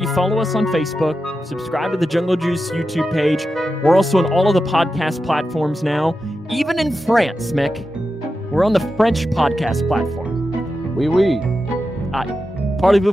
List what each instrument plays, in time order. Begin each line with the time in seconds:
Already playing: bassoon C#3, harp C#3 G#3 B3 C#4 F4, clarinet G#4
0.05 cor anglais F5, flute B5
0.15 harp F#2
0.19 harp A#3
0.24 harp C#4
0.28 harp F#4
0.33 bassoon F#3, clarinet F#4
0.65 cor anglais C#5, flute A#5
0.93 bassoon C#3, flute A#5
1.24 cor anglais C#5, flute D#6
1.33 harp B2
1.38 harp B3
1.42 harp D#4
1.46 harp F#4
1.51 bassoon B2, clarinet F#4
1.82 clarinet A#4, cor anglais D#5, flute B5
2.10 bassoon F#3, clarinet G#4
2.40 clarinet F#4, cor anglais D#5, flute B5
2.49 harp G#2
2.54 harp B3
2.58 harp D#4
2.63 harp G#4
2.68 bassoon G#2, clarinet B4
2.98 clarinet D#5, cor anglais D#5, flute B5
3.12 clarinet B4
3.26 bassoon D#3, clarinet C#5
3.55 clarinet B4, cor anglais D#5, flute B5
3.66 harp C#3
3.70 harp B3
3.74 harp C#4
3.79 harp G#4
3.84 bassoon C#3, clarinet E4
4.13 clarinet G#4, cor anglais C#5, flute B5
4.23 harp F#2
4.28 harp A#3
4.33 harp C#4
4.37 harp F#4
4.42 bassoon F#3, clarinet F#4
4.72 clarinet C#4, cor anglais C#5, flute A#5
4.83 harp B2
4.88 harp B3
4.92 harp D#4
4.97 bassoon B2, harp F#4
5.02 clarinet B3
5.31 cor anglais D#5, flute B5
5.61 bassoon F#3
5.92 cor anglais D#5, flute B5
6.02 harp G#2
6.06 harp B3
6.11 harp D#4
6.16 harp G#4
6.21 double bass section G#1, cello section G#2
6.49 viola section B3, violin section D#4 G#5, vibraphone D#5
6.79 cello section D#2, double bass section D#2, vibraphone C#5
7.07 viola section B3, violin section D#4 G#5, vibraphone B4
7.19 harp A#2
7.23 harp C#4
7.28 harp D#4
7.32 harp G4
7.37 double bass section A#1, cello section A#2, vibraphone A#4
7.66 viola section C#4, violin section D#4 G5
7.95 double bass section A#1, cello section A#2, vibraphone G4
8.23 viola section C#4, violin section D#4 G5
8.34 harp G#2
8.39 harp B3
8.44 harp D#4
8.48 harp G#4
8.53 double bass section G#1, cello section G#2
8.81 viola section B3, violin section D#4 G#5, vibraphone C#5
9.09 cello section D#2, double bass section D#2, vibraphone B4
9.39 viola section B3, violin section D#4 G#5, vibraphone A#4
9.49 harp E2
9.54 harp B3
9.58 harp E4
9.63 cello section E2, harp B4
9.67 double bass section E1, vibraphone G#4
9.97 viola section B3, violin section E4 B5
10.25 double bass section B1, cello section B2, vibraphone E4
10.54 viola section B3, violin section E4 B5
10.65 harp E2
10.70 harp B3
10.74 harp G#4
10.78 harp B4
10.84 double bass section E1, cello section E2
11.12 viola section B3, violin section G#4 B5, vibraphone E5
11.42 double bass section B1, cello section B2, vibraphone C#5
11.69 viola section B3, violin section G#4 B5, vibraphone B4
11.81 harp F#2
11.86 harp F#3
11.91 harp F#4
11.95 harp A#4
11.99 double bass section F#1, cello section F#2
12.27 viola section A#3, violin section F#4 F#5, vibraphone E5
12.57 double bass section C#2, cello section C#2, vibraphone D#5
12.85 viola section A#3, violin section F#4 F#5, vibraphone C#5
12.96 harp G#2
13.01 harp F#3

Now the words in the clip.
you follow us on Facebook, subscribe to the Jungle Juice YouTube page. We're also on all of the podcast platforms now, even in France, Mick. We're on the French podcast platform. Oui, oui. Parlez-vous